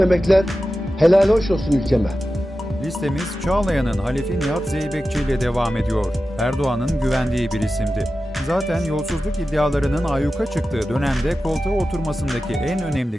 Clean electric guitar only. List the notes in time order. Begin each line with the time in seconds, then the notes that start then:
3.44 C#5
3.68 B4
4.18 A4
4.67 G4
5.65 B4
6.39 D5
7.62 E5
8.60 D5
9.59 C#5
9.84 B4
11.56 G5
12.54 F#5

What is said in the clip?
emekler helal hoş olsun ülkeme. Listemiz Çağlayan'ın halefi Nihat Zeybekçi ile devam ediyor. Erdoğan'ın güvendiği bir isimdi. Zaten yolsuzluk iddialarının ayyuka çıktığı dönemde koltuğa oturmasındaki en önemli